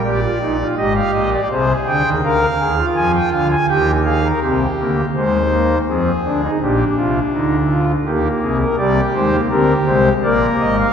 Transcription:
<<
  \new Staff \with { instrumentName = "Pipe organ" } { \time 3/4 \key ees \major \tempo 4 = 82 << { d''4 ees''16 f''16 ees''16 d''16 c''8 g''8 | f''4 aes''16 g''16 f''16 aes''16 g''8 f''8 | r2. | r2. |
d''8 c''8 bes'8 c''8 d''8 ees''16 f''16 | } \\ { g'16 f'16 ees'16 f'16 g'4 aes'4 | bes'8 aes'16 f'4~ f'16 g'8 aes'16 bes'16 | g'4 c''4 aes'4 | g'8 f'8 ees'8 f'8 g'8 aes'16 bes'16 |
g'4 g'4 bes'4 | } >> }
  \new Staff \with { instrumentName = "Pipe organ" } { \clef bass \time 3/4 \key ees \major << { r2. | r2. | c'8 bes8 aes8 bes8 c'8 d'16 ees'16 | d'2 bes4 |
g8 aes16 bes16 c'8 aes8 bes4 | } \\ { <bes,, bes,>8 <bes,, bes,>8 <aes,, aes,>8 <bes,, bes,>8 <c, c>8 <d, d>16 <ees, ees>16 | <d, d>8 <ees, ees>8 <f, f>8 <d, d>8 <ees, ees>4 | <c, c>8 <d, d>8 <ees, ees>4 <f, f>8 <d, d>8 | <bes,, bes,>8 <c, c>8 <d, d>4 <ees, ees>8 <c, c>8 |
<c, c>8 <ees, ees>8 <d, d>8 <c, c>8 <bes,, bes,>8 <aes,, aes,>8 | } >> }
>>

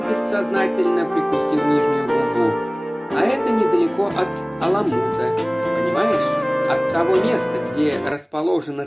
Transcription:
<<
  \new Staff \with { instrumentName = "Flugelhorn" } { \time 4/4 \key d \minor \tempo 4 = 118 r4. g'8 g'4 a'4 | bes'8 bes'4 r8 g'8 a'4 r8 | r4. a'4 c''4 d''8~ | d''8 c''4 b'2 r8 | }
  \new Staff \with { instrumentName = "Grand piano" } { \time 4/4 \key d \minor <bes f' a' c'' d''>2. <bes f' a' c'' d''>4 | <e g' bes' d''>2 <bes e' g' cis''>2 | <e' a' c''>1 | <g' bes' d''>2 <dis' eis' a' dis''>2 | }
  \new Staff \with { instrumentName = "Nylon-string guitar" } { \time 4/4 \key d \minor << { <d' a' c''>4 <d' a' c''>4. <d' a' c''>8 <d' a' c''>8 r8 | <bes d' g'>2 <g bes cis'>4 r8 <f c' e'>8~ | <f c' e'>4 <f c' e'>4 r8 <f c' e'>8 <f c' e'>8 r8 | <ees bes d'>2 <eis a dis'>4 r8 <g d' eis'>8 | } \\ { bes2 f2 | e2 a,2 | d2 a,2 | c2 b,2 | } >> }
  \new Staff \with { instrumentName = "Upright bass" } { \clef bass \time 4/4 \key d \minor r1 | r1 | d,4. a,,8 a,,4 d,4 | c,4. g,8 b,,4 fis,4 | }
  \new DrumStaff \with { instrumentName = "Drums" } \drummode { \time 4/4 r4 r4 r4 r4 | r4 r4 r4 r4 | <hh bd>8 hh8 <hh ss>8 <hh bd>8 <hh bd>8 <hh ss>8 hh8 <hh bd>8 | <hh bd ss>8 hh8 hh8 <hh bd>8 <hh bd ss>8 hh8 hh8 <hh bd ss>8 | }
>>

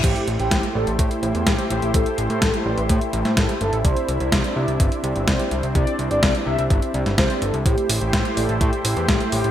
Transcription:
<<
  \new Staff \with { instrumentName = "Analog polysynth" } { \time 4/4 \key a \minor \tempo 4 = 126 g'8 r16 g'8 r16 a'16 r4 r16 g'16 r16 g'16 r16 | a'8 r16 a'8 r16 b'16 r4 r16 a'16 r16 a'16 r16 | c''8 r16 c''8 r16 d''16 r4 r16 c''16 r16 c''16 r16 | d''8 r16 d''8 r16 e''16 r4 r16 c''16 r16 a'16 r16 |
g'8 r16 g'8 r16 a'16 r4 r16 g'16 r16 g'16 r16 | }
  \new Staff \with { instrumentName = "Tine electric piano" } { \time 4/4 \key a \minor <a e' g' c''>8. <a e' g' c''>8. <a e' g' d''>4 <a e' g' c''>8. <a e' g' c''>16 r8 | <a e' g' c''>8. <a e' g' c''>8. <a e' g' d''>4 <a e' g' c''>8. <a e' g' c''>16 r8 | <c' e' g' d''>8. <c' e' g' d''>8. <c' e' g' e''>4 <c' e' g' d''>8. <c' e' g' d''>16 r8 | <c' e' g' d''>8. <c' e' g' d''>8. <c' e' g' e''>4 <c' e' g' d''>8. <c' e' g' d''>16 r8 |
<a e' g' c''>8. <a e' g' c''>8. <a e' g' d''>4 <a e' g' c''>8. <a e' g' c''>16 r8 | }
  \new Staff \with { instrumentName = "Analog synth pad" } { \time 4/4 \key a \minor << { <e' c''>1~ | <e' c''>1~ | <e' c''>1~ | <e' c''>1 |
c''1 | } \\ { <a g'>1~ | <a g'>1 | <c' d'>1~ | <c' d'>1 |
<a e' g'>1 | } >> }
  \new Staff \with { instrumentName = "Analog synth bass" } { \clef bass \time 4/4 \key a \minor a,,16 r16 a,,16 a,,16 a,,16 r16 a,,16 a,,16 a,16 r16 a,,16 e,16 a,,16 r16 a,,16 a,,16 | a,,16 r16 a,,16 a,16 a,,16 r16 a,,16 a,,16 a,16 r16 a,,16 a,16 a,,16 r16 g,,16 a,,16 | c,16 r16 c,16 c,16 c,16 r16 c,16 c,16 g,,16 r16 c,16 g,,16 c,16 r16 c,16 c,16 | c,16 r16 c,16 g,,16 c,16 r16 c,16 c,16 g,,16 r16 c,16 g,,16 c,16 r16 g,,16 c,16 |
a,,16 r16 a,,16 a,,16 a,,16 r16 a,,16 a,,16 a,16 r16 a,,16 e,16 a,,16 r16 a,,16 a,,16 | }
  \new DrumStaff \with { instrumentName = "Drums" } \drummode { \time 4/4 <cymc hh bd>16 hh16 hh16 hh16 <hh bd sn>16 hh8 hh16 <hh bd>16 hh16 hh16 hh16 <hh bd sn>16 hh16 hh16 hh16 | <hh bd>16 hh16 hh16 hh16 <hh bd sn>16 hh8 hh16 <hh bd>16 hh16 hh16 <hh sn>16 <hh bd sn>16 hh16 hh16 hh16 | <hh bd>16 hh16 hh16 hh16 <hh bd sn>16 hh8 hh16 <hh bd>16 hh16 hh16 hh16 <hh bd sn>16 hh16 hh16 hh16 | <hh bd>16 hh16 hh16 hh16 <hh bd sn>16 hh8 hh16 <hh bd>16 hh16 hh16 <hh sn>16 <hh bd sn>16 hh16 hh16 hh16 |
<hh bd>16 hh16 hho16 hh16 <hh bd sn>16 hh16 hho16 hh16 <hh bd>16 hh16 hho16 hh16 <hh bd sn>16 hh16 hho16 hh16 | }
>>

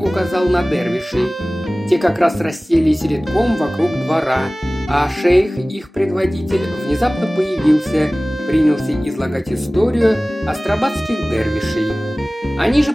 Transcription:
<<
  \new Staff \with { instrumentName = "Soprano saxophone" } { \time 6/8 \key c \major \tempo 4. = 74 c''4 d''4 c''4 | bes'4 r2 | c''4 d''4 a'4 | g'4 r2 |
c''4 d''4 c''8 d''8 | c''2 r4 | \key ees \mixolydian r8 des''4 ees''4. | c''4. bes'4 des''8 | }
  \new Staff \with { instrumentName = "Tine electric piano" } { \time 6/8 \key c \major <g a c' e'>8 <g a c' d'>8 <g a c' e'>8 r8 <g a c' f'>8 <g a c' e'>8 | <g bes c' ees'>8 <g bes c' d'>8 <g bes c' d'>8 r8 <g bes c' ees' ees''>8 <g bes c' ees' aes''>8 | <g b d' e'>8 <g b d' g'>8 <g b d' e'>8 r8 <g b d' g'>8 <g b d' g'>8 | r8 <g b d' g'>8 <g b d' g'>8 r8 <g b d' g'>8 <g b d' g'>8 |
<g a c' e'>8 <g a c' f'>8 <g a c' d'>8 r8 <g a c' g'>8 <g a c' f'>8 | <g b d' e'>8 <g b d' e'>8 <g b d' e'>8 <aes c' d' f'>8 <aes c' d' f'>8 <aes c' d' f'>8 | \key ees \mixolydian <aes bes des' f'>8 <aes bes des' f'>8 <aes bes des' g'>8 r8 <aes bes des' f'>8 <aes bes des' aes'>8 | r8 <aes bes des' f'>8 <aes bes des' f'>8 r8 <aes bes des' aes'>8 <aes bes des' aes'>8 | }
  \new Staff \with { instrumentName = "Fingered electric bass" } { \clef bass \time 6/8 \key c \major f,8 r16 c,8 f8 r16 c,16 r16 f,8 | aes,8 r16 aes,16 r16 aes,16 r8 ees,8 d,8 | c,8 r16 g,8 c8 r16 g,16 r16 c,8 | c,8 r16 c,16 r16 c16 r8 g,8 e,8 |
f,8 r16 c,8 f8 r16 c,16 r16 d,8 | c,8 r16 c,16 r16 c16 bes,,16 r16 f,8 d,8 | \key ees \mixolydian ees,8. aes,16 r16 ees,16 r16 ees,16 r16 ees,16 r16 ees,16~ | ees,8 ees,16 r16 aes,8 des,16 r16 des,8 bes,,16 r16 | }
>>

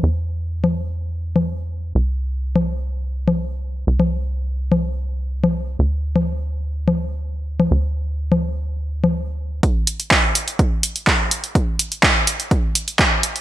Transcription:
<<
  \new Staff \with { instrumentName = "Analog synth bass" } { \clef bass \time 4/4 \key c \lydian \tempo 4 = 125 e,1 | c,1 | c,1 | d,1 |
d,1 | r1 | r1 | }
  \new DrumStaff \with { instrumentName = "Drums" } \drummode { \time 4/4 r4 r16 cgl8. r8. cgl16 r4 | r4 r16 cgl8. r8. cgl16 r4 | r16 cgl8. r8. cgl16 r4 r16 cgl8. | r8. cgl16 r4 r16 cgl8. r8. cgl16 |
r4 r16 cgl8. r8. cgl16 r4 | <hh bd>8 hh16 hh16 <hc hh bd>8 hh16 hh16 <hh bd>8 hh16 hh16 <hc hh bd>8 hh16 hh16 | <hh bd>8 hh16 hh16 <hc hh bd>8 hh16 hh16 <hh bd>8 hh16 hh16 <hc hh bd>8 hh16 hh16 | }
>>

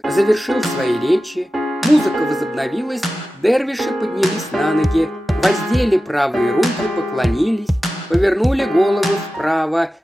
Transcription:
<<
  \new Staff \with { instrumentName = "Grand piano" } { \time 4/4 \key f \minor \tempo 4 = 100 << { r1 | r1 | r1 | r2 r8 f''8 g''8 bes''8 | } \\ { <des' f' aes'>8 r16 <des' f' aes'>16 <des' f' aes'>8. r8. <des' f' aes'>8 r16 <des' f' aes'>16 <bes c' aes'>8~ | <bes c' aes'>4 r4 r16 <bes c' aes'>4 r16 <aes f' g'>8~ | <aes f' g'>8 r16 <aes f' g'>16 <aes f' aes'>8. r8. <aes f' g'>8 r16 <aes f' g'>8.~ | <aes f' g'>8 r4. r16 <aes f' g'>4 r8. | } >> }
  \new DrumStaff \with { instrumentName = "Drums" } \drummode { \time 4/4 r4 <hc sn>4 r4 <hc sn>4 | r4 <hc sn>4 r4 <hc sn>4 | bd8. bd16 <hc sn>8 bd8 r4 <hc sn>4 | bd8. bd16 <hc sn>8 bd8 bd4 <hc sn>4 | }
>>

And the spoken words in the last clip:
завершил свои речи, музыка возобновилась, дервиши поднялись на ноги, воздели правые руки, поклонились, повернули головы вправо,